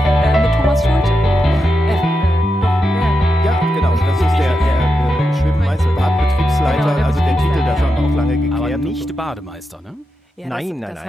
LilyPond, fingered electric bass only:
\new Staff \with { instrumentName = "Fingered electric bass" } { \clef bass \time 4/4 \key e \dorian \tempo 4 = 152 d,8 d,8 a,,8 cis,8 b,,8 a,,8 fis,,8 d,8 | e,4 e8 e,8 g,8 fis,8 g,8 d,8 | e,4 e8 e,8 fis,8 e,4 cis,8 | d,4 d8 d,8 fis,8 e,8 fis,8 cis,8 |
d,4 d8 d,8 e,8 d,4 cis,8 | d,1~ | d,1 | }